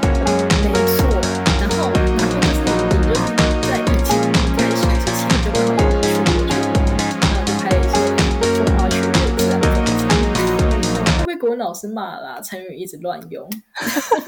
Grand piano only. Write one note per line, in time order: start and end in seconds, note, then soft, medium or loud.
0.26 0.72 G#3 medium
0.26 0.76 G#4 loud
0.74 1.67 A#3 medium
0.74 1.68 A#4 loud
1.70 1.94 A#3 medium
1.70 1.95 A#4 loud
1.94 2.40 F#3 medium
1.94 2.44 F#4 loud
2.42 2.66 D#3 medium
2.42 2.65 D#4 medium
2.66 3.12 F#3 medium
2.66 3.11 F#4 medium
4.09 4.56 G#3 medium
4.09 4.60 G#4 loud
4.57 5.51 A#3 medium
4.57 5.50 A#4 loud
5.54 5.78 A#3 medium
5.54 5.79 A#4 loud
5.77 6.24 G#3 medium
5.77 6.28 G#4 loud
6.25 6.50 F3 medium
6.25 6.51 F4 medium
6.49 6.96 G#3 medium
6.49 6.95 G#4 medium
7.93 8.40 G#3 medium
7.93 8.44 G#4 loud
8.41 9.35 A#3 medium
8.41 9.36 A#4 loud
9.37 9.62 A#3 medium
9.37 9.60 A#4 loud
9.61 10.08 A#3 medium
9.61 10.12 A#4 loud
10.09 10.34 G#3 medium
10.09 10.35 G#4 medium
10.33 10.80 F#3 medium
10.33 10.79 F#4 medium